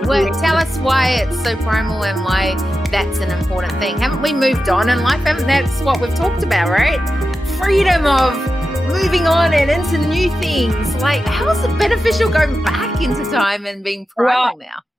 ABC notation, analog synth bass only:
X:1
M:4/4
L:1/16
Q:1/4=107
K:Fm
V:1 name="Analog synth bass" clef=bass
F,,6 F,,4- F,, E,,3 A,,2 | E,,6 E,,4- E,, z4 z | F,,6 F,,4- F,, E,,3 A,,2 | C,,6 C,,4- C,, z3 F,,2 |
F,,6 F,,4- F,, E,,3 A,,2 | E,,6 E,,4- E,, z4 z |]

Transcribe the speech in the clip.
Well, tell us why it's so primal and why that's an important thing. Haven't we moved on in life? Haven't that's what we've talked about, right? Freedom of moving on and into new things. Like, how is it beneficial going back into time and being primal well, now?